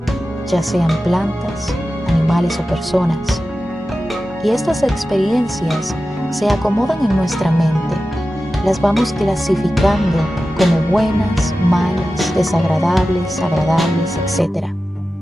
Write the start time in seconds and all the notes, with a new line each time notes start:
Already playing: B3 G#4
0.07 C#2 C#3 C#5 F5 C#6, kick, floor tom
0.28 G#3
0.48 F4
0.67 C#2 G#3, floor tom
0.89 G#4 D#5, cross-stick
1.09 G#3
1.29 G#4
1.48 G#3, floor tom
1.68 C#2 C#3 C#5, kick
1.89 G#3
2.09 F4, kick
2.28 G#3 F5, floor tom
2.49 G#4, cross-stick
2.68 G#3, floor tom
2.88 F1 G#4
3.09 G#3
3.29 F#1 F#3 C#5 F#5 A#5, kick, floor tom
3.49 C#4
3.69 F#3
3.89 F#1 C#4 D#5, floor tom
4.09 F#3 C#5, cross-stick
4.30 C#4
4.51 F#3
4.69 C#4, floor tom
4.89 F#1 F#3 G#4, kick, floor tom
5.10 C#4
5.29 F#3
5.49 C#4, floor tom
5.70 F#3 F#4, cross-stick
5.90 C#4, floor tom
6.10 F#3
6.30 C#4
6.49 B1 B3 G#4 D#5 G#5, kick, floor tom
6.70 F#4
6.90 B3
7.10 B1 F#4, floor tom
7.30 B3 A#4, cross-stick
7.51 F#4
7.71 B3
7.75 G#4
7.92 F#4, floor tom
8.11 C#2 C#4 C#5 C#6, floor tom
8.17 F#4
8.32 C#4
8.53 G#3 C#4 G#4, kick
8.74 C#4, floor tom
8.96 F#3 C#4 F#4, cross-stick
9.16 C#4, floor tom
9.36 C#2 C#4
9.40 C#5
9.56 C#4
9.77 D#2 D#3 A#3 A#4 D#5 F#5 C#6, kick, floor tom, crash, impact
10.17 D#3 C#4 C#5
10.37 floor tom
10.58 D#3, snare
10.97 C#2 A#3 A#4, floor tom
11.37 D#2 D#3, kick, floor tom
11.80 G#3 G#4
11.97 floor tom
12.18 D#3 F#3 F#4, snare
12.59 C#4 C#5
12.97 F#1 F#3 C#4 G#4 A#5, kick, floor tom
13.37 F#3 C#4 C#5
13.56 floor tom
13.77 F#3 A#3 A#4, snare
14.15 floor tom